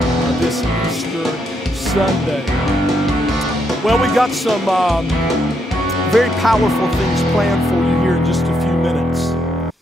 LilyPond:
<<
  \new Staff \with { instrumentName = "Overdriven electric guitar" } { \clef bass \time 4/4 \key d \lydian \tempo 4 = 148 <e, b, e>8 <e, b,>8 r8 <a, e a>8 r2 | r8 <g, d g>8 <e, b,>8 r8 <e, b, e>8 <g, d g>4 <d a d'>8 | <d a d'>8 <d a>8 r8 <fis cis' fis'>8 r2 | r8 <e b e'>8 <d a>8 r8 <fis cis' fis'>2 |
<e, b, e>8 r8 <e, b, e>2.~ | <e, b, e>1 | }
  \new Staff \with { instrumentName = "Fingered electric bass" } { \clef bass \time 4/4 \key d \lydian e,,8 e,,8 r8 a,,8 r2 | r8 g,,8 e,,8 r8 e,,8 g,,4 d,8 | d,8 d,8 r8 fis,8 r2 | r8 e,8 d,8 r8 fis,2 |
e,,8 r8 e,,2.~ | e,,1 | }
  \new DrumStaff \with { instrumentName = "Drums" } \drummode { \time 4/4 <cymc bd>8 cymr8 <cymr sn>8 <bd cymr>8 cymr8 cymr8 <cymr sn>8 cymr8 | <bd cymr>8 <bd cymr>8 <cymr sn>8 cymr8 <bd cymr>8 <bd cymr>8 <cymr sn>8 <bd cymr>8 | <cymc bd>8 cymr8 <cymr sn>8 <bd cymr>8 cymr8 cymr8 <cymr sn>8 cymr8 | <bd cymr>8 <bd cymr>8 <cymr sn>8 cymr8 <bd cymr>8 cymr8 <cymr sn>8 cymr8 |
<bd sn>4 <cymc bd>4 r4 r4 | r4 r4 r4 r4 | }
>>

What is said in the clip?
uh, this Easter Sunday. Well, we've got some um, very powerful things planned for you here in just a few minutes.